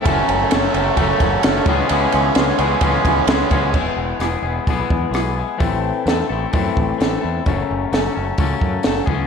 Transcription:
<<
  \new Staff \with { instrumentName = "Clean electric guitar" } { \time 4/4 \key fis \dorian \tempo 4 = 130 <fis, cis fis a cis' a'>4 <fis, cis fis a cis' a'>8 <fis, cis fis a cis' a'>8 <fis, cis fis a cis' a'>4 <fis, cis fis a cis' a'>8 <cis e b cis' gis'>8 | <cis e b cis' gis'>4 <cis e b cis' gis'>8 <cis e b cis' gis'>8 <cis e b cis' gis'>4 <cis e b cis' gis'>8 <cis e b cis' gis'>8 | <e gis b e' gis'>4 <gis b e' gis'>8 <b e' gis'>8 <e gis b e' gis'>4 <gis b e' gis'>8 <b e' gis'>8 | <a, e a c' e' a'>4 <a c' e' a'>8 <a c' e' a'>8 <a, e a c' e' a'>4 <a c' e' a'>8 <a c' e' a'>8 |
<fis, cis fis a cis' a'>4 <fis a cis' a'>8 <fis a cis' a'>8 <fis, cis fis a cis' a'>4 <fis a cis' a'>8 <cis e b cis' gis'>8 | }
  \new Staff \with { instrumentName = "Overdriven electric guitar" } { \clef bass \time 4/4 \key fis \dorian <fis a cis'>4 <fis a cis'>8 <fis a cis'>8 <fis a cis'>4 <fis a cis'>8 <e gis cis'>8 | <e gis cis'>4 <e gis cis'>8 <e gis cis'>8 <e gis cis'>4 <e gis cis'>8 <e gis cis'>8 | r1 | r1 |
r1 | }
  \new Staff \with { instrumentName = "Picked electric bass" } { \clef bass \time 4/4 \key fis \dorian fis,,8 fis,,8 fis,,8 fis,,8 fis,,8 fis,,8 fis,,8 cis,8 | cis,8 cis,8 cis,8 cis,8 cis,8 cis,8 cis,8 cis,8 | e,,8 e,,8 e,,8 e,,8 b,,8 e,8 b,,4 | a,,4 e,8 a,,8 fis,8 a,,8 a,,8 e,8 |
fis,,8 fis,,8 fis,,8 fis,,8 cis,8 fis,8 fis,,8 cis,8 | }
  \new DrumStaff \with { instrumentName = "Drums" } \drummode { \time 4/4 <bd cymr>8 cymr8 <cymr sn>8 cymr8 <bd cymr>8 <bd cymr>8 <cymr sn>8 <bd cymr>8 | cymr8 cymr8 <cymr sn>8 cymr8 <bd cymr>8 <bd cymr>8 <cymr sn>8 <bd cymr>8 | <cymc bd>4 <hho ss>4 <hho bd>8 bd8 <hho ss>4 | <hho bd>4 <hho sn>4 <hho bd>8 bd8 <hho sn>4 |
<hho bd>4 <hho sn>4 <hho bd>8 bd8 <hho sn>8 bd8 | }
>>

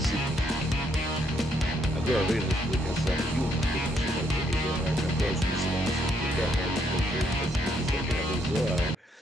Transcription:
<<
  \new Staff \with { instrumentName = "String section" } { \time 4/4 \key ees \minor \tempo 4 = 134 <ges bes ees' bes'>1~ | <ges bes ees' bes'>1~ | <ges bes ees' bes'>1~ | <ges bes ees' bes'>1~ |
<ges bes ees' bes'>1 | }
  \new Staff \with { instrumentName = "Distorted electric guitar" } { \clef bass \time 4/4 \key ees \minor ees,16 des16 ees,16 ees,8 ees,16 des16 ees,16 ees8 ees,16 ees,16 ees,16 ees,16 ees,16 ees,16 | ees,8 ges,8 ees,16 ees,16 aes,16 ees,16 ees,8 ees,16 ees,8 ees,8 ees,16 | ees,16 des16 ees,16 ees,8 ees,16 des16 ees,16 ees8 ees,16 ees,16 ees,16 ees,16 ees,16 ees,16 | ges,4 ees,8 bes,16 des16 ees,8 ges,8 ees,8 aes,16 ees,16 |
ees,16 des16 ees,16 ees,8 ees,16 des16 ees,16 ees8 ees,16 ees,16 ees,16 ees,16 ees,16 ees,16 | }
  \new Staff \with { instrumentName = "Distorted electric guitar" } { \clef bass \time 4/4 \key ees \minor ees,16 des16 ees,16 ees,8 ees,16 des16 ees,16 ees8 ees,16 ees,16 ees,16 ees,16 ees,16 ees,16 | ees,8 ges,8 ees,16 ees,16 aes,16 ees,16 ees,8 ees,16 ees,8 ees,8 ees,16 | ees,16 des16 ees,16 ees,8 ees,16 des16 ees,16 ees8 ees,16 ees,16 ees,16 ees,16 ees,16 ees,16 | ges,4 ees,8 bes,16 des16 ees,8 ges,8 ees,8 aes,16 ees,16 |
ees,16 des16 ees,16 ees,8 ees,16 des16 ees,16 ees8 ees,16 ees,16 ees,16 ees,16 ees,16 ees,16 | }
  \new Staff \with { instrumentName = "Picked electric bass" } { \clef bass \time 4/4 \key ees \minor ees,,16 des,16 ees,,16 ees,,8 ees,,16 des,16 ees,,16 ees,8 ees,,16 ees,,16 ees,,16 ees,,16 ees,,16 ees,,16 | ees,,8 ges,,8 ees,,16 ees,,16 aes,,16 ees,,16 ees,,8 ees,,16 ees,,8 ees,,8 ees,,16 | ees,,16 des,16 ees,,16 ees,,8 ees,,16 des,16 ees,,16 ees,8 ees,,16 ees,,16 ees,,16 ees,,16 ees,,16 ees,,16 | ges,,4 ees,,8 bes,,16 des,16 ees,,8 ges,,8 ees,,8 aes,,16 ees,,16 |
ees,,16 des,16 ees,,16 ees,,8 ees,,16 des,16 ees,,16 ees,8 ees,,16 ees,,16 ees,,16 ees,,16 ees,,16 ees,,16 | }
  \new DrumStaff \with { instrumentName = "Drums" } \drummode { \time 4/4 <cymc bd>8 cymc16 bd16 <cymc sn>8 <cymc bd>8 <cymc bd>8 cymc8 <cymc sn>8 <cymc bd>8 | <cymc bd>8 cymc8 <cymc sn>8 <cymc bd>8 <cymc bd>8 cymc16 bd16 <cymc sn>8 cymc8 | <cymc bd>8 cymc16 bd16 <cymc sn>8 <cymc bd>8 <cymc bd>8 cymc8 <cymc sn>8 <cymc bd>8 | <cymc bd>8 cymc8 <cymc sn>8 <cymc bd>8 cymc8 <cymc bd>8 <cymc sn>8 <cymc bd>8 |
<cymc bd>16 bd16 cymc16 bd16 <cymc sn>8 <cymc bd>8 <cymc bd>8 cymc8 <cymc sn>8 <cymc bd>8 | }
>>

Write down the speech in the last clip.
significa? Agora vem a explicação. Yuv não pimache katu bezoar kadosh. Isso vamos entender a partir daquele que está escrito Sagrado Zohar.